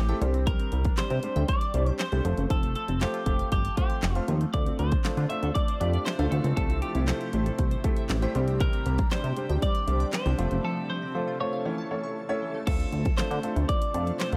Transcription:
Already playing: A1 G4
0.08 A3 C4 E4 G4 A4 G5, closed hi-hat
0.21 C2 G3 C4 D4 G4 C5, closed hi-hat
0.34 C4, closed hi-hat
0.47 G3 A#4, kick, closed hi-hat
0.59 C4, closed hi-hat
0.72 C2 G3, closed hi-hat
0.85 D4, kick, closed hi-hat
0.97 C3 G3 C4 D4 G4 C5, snare, clap, closed hi-hat
1.10 C3 G4, closed hi-hat
1.23 G3 C4 D4 G4 C5, closed hi-hat
1.36 D2 G5, closed hi-hat
1.48 G3 D5, kick, closed hi-hat
1.61 C6, closed hi-hat
1.74 C2 G3 C4 D4 G4 C5, closed hi-hat
1.86 D6, closed hi-hat
1.99 C5, snare, clap, closed hi-hat
2.12 C2 G3 C4 D4 G4 A4 G6, closed hi-hat
2.24 F1 F3 A3 C4 F4 A4 C5, closed hi-hat
2.37 F#1 A3, closed hi-hat
2.50 F1 F3 A4, kick, closed hi-hat
2.63 A3, closed hi-hat
2.76 F3 A4, closed hi-hat
2.88 F1 C4, closed hi-hat
3.01 F3 A3 C4 F4 G4 A4 C5, snare, clap, closed hi-hat
3.14 F4, closed hi-hat
3.26 F1 A3 C4 F4 A4 C5, kick, closed hi-hat
3.39 F5, closed hi-hat
3.52 G1 F3 G4, kick, closed hi-hat
3.65 A5, closed hi-hat
3.77 F3 A3 C4 F4 G4 A4 C5, kick, closed hi-hat
3.90 C6, closed hi-hat
4.03 F1, snare, clap, closed hi-hat
4.15 A3 C4 F4 A4 C5 F6, closed hi-hat
4.28 D#2 F3, closed hi-hat
4.41 A3, closed hi-hat
4.53 D2 C3 F3 A3 C4 D4 F4 A4 D5, kick, closed hi-hat
4.66 C4, closed hi-hat
4.79 D2 A3 C5, closed hi-hat
4.92 D4, kick, closed hi-hat
5.04 D3 A3 C4 D4 F4 A4, snare, clap, closed hi-hat
5.17 D3 F4, closed hi-hat
5.29 A3 C4 D4 F4 C5 E5, closed hi-hat
5.42 D2 A4, closed hi-hat
5.55 A3 D5, kick, closed hi-hat
5.68 C5, closed hi-hat
5.80 F2 A3 C4 D4 F4 G4 D5, closed hi-hat
5.93 D5, closed hi-hat
6.05 C5, snare, clap, closed hi-hat
6.19 D2 A3 C4 D4 F4 A4 F5, closed hi-hat
6.31 D2 A3 A4, closed hi-hat
6.44 C#2 C4, closed hi-hat
6.57 C2 A3 C4 E4 G4 A4, kick, closed hi-hat
6.70 C4, closed hi-hat
6.82 A3 G4, closed hi-hat
6.95 C2 E4, closed hi-hat
7.08 A3 C4 E4 G4 A4 C5, snare, clap, closed hi-hat
7.21 G4, closed hi-hat
7.33 A1 A3 C4 E4 G4 C5, closed hi-hat
7.46 A4, closed hi-hat
7.58 C2 A3, kick, closed hi-hat
7.71 C5, closed hi-hat
7.84 A3 C4 E4 G4 A4, kick, closed hi-hat
7.96 E5, closed hi-hat
8.09 A1, snare, clap, closed hi-hat
8.22 A3 C4 E4 G4 C5 G5, closed hi-hat
8.35 C2 D3 G3 C4 D4 G4 C5, closed hi-hat
8.48 C4, closed hi-hat
8.60 G3 A#4, kick, closed hi-hat
8.73 C4, closed hi-hat
8.86 C2 G3, closed hi-hat
8.98 D4, kick, closed hi-hat
9.11 C3 G3 C4 D4 G4 C5 D5, snare, clap, closed hi-hat
9.24 C3 G4, closed hi-hat
9.37 G3 C4 D4 G4 C5, closed hi-hat
9.49 D2 G5, closed hi-hat
9.62 G3 D5, kick, closed hi-hat
9.75 C6, closed hi-hat
9.87 C2 G3 C4 D4 G4 C5, closed hi-hat
10.00 D6, closed hi-hat
10.13 C5, snare, clap, closed hi-hat
10.26 C2 G3 C4 D4 G4 C5 G6, closed hi-hat
10.38 F1 F3 A3 C4 F4 A4 C5, closed hi-hat
10.51 F#1 A3, closed hi-hat
10.64 F3 A4
10.77 A3
10.89 F3 C5
11.02 C4
11.14 F3 A3 C4 F4 A4 C5
11.28 F4
11.40 A3 C4 F4 A4 C5 C#5
11.53 F5
11.65 E3 A3 C#4 E4 A4 C#5
11.78 A5
11.91 E3 A3 C#4 E4 A4 C#5
12.04 C#6
12.29 A3 C#4 E4 A4 C#5 E6
12.42 E3
12.54 A3
12.67 D2 C3 F3 A3 C4 D4 F4 A4, kick, closed hi-hat, crash
12.80 closed hi-hat
12.93 D2, closed hi-hat
13.05 kick, closed hi-hat
13.17 D3 A3 C4 D4 F4 A4 C5, snare, clap, closed hi-hat
13.31 D3, closed hi-hat
13.43 A3 C4 D4 F4 A4, closed hi-hat
13.56 D2, closed hi-hat
13.69 D5, kick, closed hi-hat
13.82 closed hi-hat
13.94 F2 A3 C4 D4 F4 A4, closed hi-hat
14.07 closed hi-hat
14.19 C5, snare, clap, closed hi-hat
14.32 D2 A3 C4 D4 F4 A4, closed hi-hat

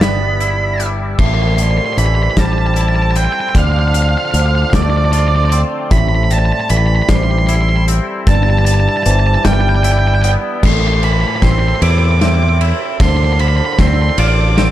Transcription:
Already playing: G1 G2 E3 G3 D4 E4 D5
0.01 B3 B5, snare, closed hi-hat
0.40 E4, closed hi-hat
0.80 G3, closed hi-hat
1.18 A1 A2 G3 C4 E4 A4 E5 C6, kick, crash
1.26 C6
1.34 C6
1.43 C6
1.49 C6
1.56 D5 C6, closed hi-hat
1.63 C6
1.71 C6
1.78 C6
1.86 C6
1.93 C6
1.97 A1 E3 B5, closed hi-hat
2.06 B5
2.15 B5
2.23 B5
2.31 B5
2.37 A1 G3 C5 A5, kick, snare, closed hi-hat
2.46 A5
2.53 A5
2.58 A5
2.67 A5
2.74 E4 A5, closed hi-hat
2.81 A5
2.88 A5
2.96 A5
3.02 A5
3.11 A5
3.15 C4 G5, closed hi-hat
3.25 G5
3.32 G5
3.40 G5
3.49 G5
3.54 D2 D3 F3 D4 D5 F5, kick, closed hi-hat
3.65 F5
3.72 F5
3.79 F5
3.88 F5
3.94 F5, closed hi-hat
4.02 F5
4.09 F5
4.17 F5
4.25 F5
4.31 D2 D3 C5 F5, closed hi-hat
4.40 F5
4.46 F5
4.55 F5
4.62 F5
4.70 D2 A3 D5 F5, kick, snare, closed hi-hat
4.74 D5
4.83 D5
4.90 D5
4.97 D5
5.05 D5
5.12 F4 D5, closed hi-hat
5.20 D5
5.28 D5
5.36 D5
5.45 D5
5.50 C4 D5, closed hi-hat
5.91 A1 A2 G3 E4 E5 B5, kick, closed hi-hat
5.98 B5
6.08 B5
6.15 B5
6.24 B5
6.30 D5 A5, closed hi-hat
6.39 A5
6.46 A5
6.52 A5
6.60 A5
6.69 A1 E3 B5, closed hi-hat
6.77 B5
6.87 B5
6.96 B5
7.02 B5
7.09 A1 G3 C5 C6, kick, snare, closed hi-hat
7.16 C6
7.23 C6
7.31 C6
7.38 C6
7.47 E4 C6, closed hi-hat
7.55 C6
7.62 C6
7.69 C6
7.76 C6
7.88 C4, closed hi-hat
8.27 G1 G2 D4 E4 D5 A5, kick, closed hi-hat
8.35 A5
8.43 A5
8.50 A5
8.59 A5
8.65 A5, closed hi-hat
8.74 A5
8.80 A5
8.89 A5
8.97 A5
9.03 G1 E3 C5 A5, closed hi-hat
9.11 A5
9.20 A5
9.27 A5
9.35 A5
9.45 G1 G3 D5 G5, kick, snare, closed hi-hat
9.53 G5
9.61 G5
9.69 G5
9.75 G5
9.83 E4 D5 G5, closed hi-hat
9.92 G5
9.99 G5
10.07 G5
10.15 G5
10.23 B3 G5, closed hi-hat
10.62 A1 A2 E4 A4 C5 G5 C6, kick, snare, crash
10.73 C6
10.80 C6
10.88 C6
10.94 C6
11.03 E3 B5, ride
11.12 B5
11.21 B5
11.27 B5
11.36 B5
11.42 A1 C4 C5 C6, kick, snare, ride
11.51 C6
11.59 C6
11.68 C6
11.76 C6
11.82 E2 E4 D6, ride
11.91 D6
11.98 D6
12.05 D6
12.11 D6
12.20 C4 E5 D6, snare, ride
12.27 D6
12.35 D6
12.43 D6
12.49 D6
12.61 E4, ride
12.99 D2 D3 D4 C5 F5 C6, kick, snare, ride
13.09 C6
13.17 C6
13.24 C6
13.33 C6
13.39 D3 C5 B5, ride
13.48 B5
13.57 B5
13.65 B5
13.73 B5
13.78 D2 C4 D5 C6, kick, snare, ride
13.87 C6
13.94 C6
14.02 C6
14.09 C6
14.18 A1 F4 D5 D6, ride
14.28 D6
14.33 D6
14.41 D6
14.49 D6
14.57 C4 D6, snare, ride
14.64 D6

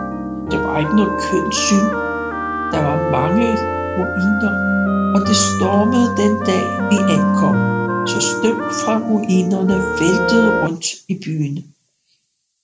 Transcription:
Already playing: C2 A#3 D4 G4
0.11 D#4
0.46 D#2 A#4
0.83 D4 C5
1.20 D#4
1.57 D4 D5
1.93 A#3 A#4
2.31 D#4 G4
2.73 F2 A4
3.14 C4
3.60 D4
4.03 C4 F5
4.46 G3
4.86 G4 D#5
5.24 G2 D5
5.63 A#3 C5
6.02 C4
6.40 A#3 D5
6.78 G3 A#4
6.98 D5
7.14 D4 C5
7.51 A#2 A#4
7.88 D4 C5
8.07 A#4
8.23 D#4 A#4
8.59 D4 D5
8.96 A#3
9.33 A4
9.68 D#2 A#4
10.06 F3
10.44 D4 G4

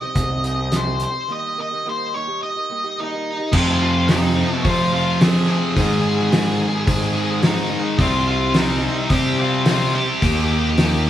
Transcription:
Already playing: C3 G3 D#5
0.01 C4 D#4 G4
0.15 C2, kick, closed hi-hat
0.30 C4 D#4 G4
0.44 G3 C4 D#4 G4, closed hi-hat
0.58 C4 D#4 G4
0.71 C3 G3 C4 D#4 G4, snare, closed hi-hat
0.76 C5
0.86 C4 D#4 G4
1.00 C5, closed hi-hat
1.14 C4 D#4 G4
1.28 D#3 G3 A#3 D#4 G4
1.32 D#5
1.57 G3 A#3 D#4 G4
1.61 D#5
1.71 A#3 D#4 G4
1.85 D#3 G3 A#3 D#4 G4
1.89 C5
2.14 G3 A#3 D#4 G4 C#5
2.27 A#3 D#4 G4
2.43 D#5
2.56 A#3 D#4 G4
2.69 G3 A#3 D#4 G4
2.84 A#3 D#4 G4
2.97 D#3 G3 A#3 D#4 G4
3.03 D#5
3.12 A#3 D#4 G4
3.39 A#3 D#4 G4
3.52 F2 C3 F3 F4, kick, crash
3.56 F5
3.80 F4 F5
4.09 F2 C3 F3 D#4 D#5, snare, open hi-hat
4.36 F2 C3 F3
4.55 C#5
4.65 F2 C3 F3 F4 F5, kick, open hi-hat
4.93 F2 C3 F3 F4 F5
5.21 F2 C3 F3 G#4 G#5, snare, open hi-hat
5.47 F2 C3 F3 G#4
5.52 G#5
5.75 G#2 D#3 G#3, kick, open hi-hat
6.19 snare
6.32 G#2 D#3 G#3, snare, open hi-hat
6.61 G#2 D#3 G#3
6.87 G#2 D#3 G#3, kick, open hi-hat
7.14 G#2 D#3 G#3
7.43 G#2 D#3 G#3 D#4 D#5, snare, open hi-hat
7.71 G#2 D#3 G#3
7.99 C2 C3 G3 C4 F4 F5, kick, open hi-hat
8.30 F4 F5
8.54 C3 G3 C4 D#4 D#5, snare, open hi-hat
8.83 C3 G3 C4
9.10 C3 G3 C4 G4 G5, kick, open hi-hat
9.38 C3 G3 C4 F4 F5
9.66 C3 G3 C4 F4 F5, snare, open hi-hat
9.95 C3 G3 C4 G4 G5
10.22 D#2 D#3 A#3 D#4, kick, open hi-hat
10.64 snare
10.78 D#3 A#3 D#4, snare, open hi-hat

